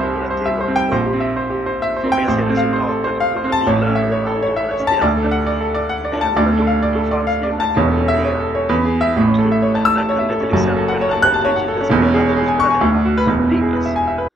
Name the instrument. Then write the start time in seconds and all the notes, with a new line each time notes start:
grand piano
Already playing: C2 C4 G4 E5
0.00 C5
0.15 G4
0.30 C5
0.46 E5
0.60 C5
0.68 C4
0.76 G5
0.92 A#1 C5
1.06 G4
1.13 C4
1.20 E5
1.36 C5
1.50 G4
1.66 C5
1.82 E5
1.97 C5
2.04 C4
2.12 G5
2.28 A1 C5
2.43 A4
2.50 C4
2.57 F5
2.73 C5
2.89 A4
3.04 C5
3.20 F5
3.37 C5
3.44 C4
3.52 A5
3.67 A1 C#5
3.81 A4
3.89 C#4
3.95 E5
4.12 C#5
4.27 A4
4.43 C#5
4.56 E5
4.71 C#5
4.80 C#4
4.87 A5
5.01 D2 D5
5.17 A4
5.24 D4
5.31 F#5
5.47 D5
5.61 A4
5.75 D5
5.89 F#5
6.05 D5
6.13 D4
6.21 A5
6.37 D2 D5
6.53 A4
6.58 D4
6.67 F5
6.83 D5
6.96 A4
7.11 D5
7.27 F5
7.43 D5
7.52 D4
7.60 A5
7.76 E1 E2 C#5
7.91 A4
8.00 C#4
8.08 E5
8.24 C#5
8.40 A4
8.55 C#5
8.69 E2 B4
8.85 G#4
9.01 E5
9.16 A1 A2
9.28 C#4
9.39 A4
9.52 E5
9.62 C#5
9.75 A5
9.85 E6
9.98 A5
10.09 C#5
10.19 E5
10.30 A4
10.40 C#4
10.52 F#1 F#2
10.66 C#4
10.76 A4
10.88 F#5
11.01 C#5
11.11 A5
11.22 F#6
11.34 A5
11.45 C#5
11.56 F#5
11.68 A4
11.81 C#4
11.90 E1 E2
12.02 C#4
12.14 G#4
12.26 C#5
12.37 G#4
12.48 G#5
12.60 C#6
12.71 G#5
12.81 D2
12.94 D4
13.05 F#4
13.17 B4
13.26 E1 E2
13.39 B3
13.51 E4
13.61 G#4
13.73 B4
13.85 E5
13.96 G#5
14.08 E5
14.18 B4